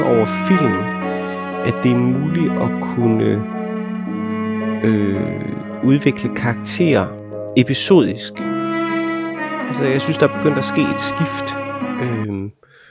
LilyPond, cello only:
\new Staff \with { instrumentName = "Cello" } { \time 4/4 \key cis \minor \tempo 4 = 60 dis'4 cis'4 b4 a4 | a4 gis2 r4 | e'4 dis'16 b16 cis'2 b16 gis16 | }